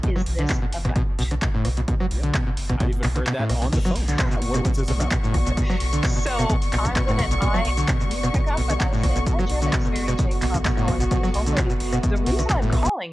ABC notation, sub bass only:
X:1
M:4/4
L:1/8
Q:"Swing 16ths" 1/4=130
K:Bm
V:1 name="Sub bass" clef=bass
z B,,, z F,,, z B,,, z B,,, | z B,,, z F,,, z B,,, z B,,, | z B,,, z F,,, z B,,, z B,,, | z B,,, z F,,, z B,,, z B,,, |
z B,,, z F,,, z B,,, z B,,, | z B,,, z F,,, z B,,, z B,,, | z B,,, z F,,, z B,,, z B,,, |]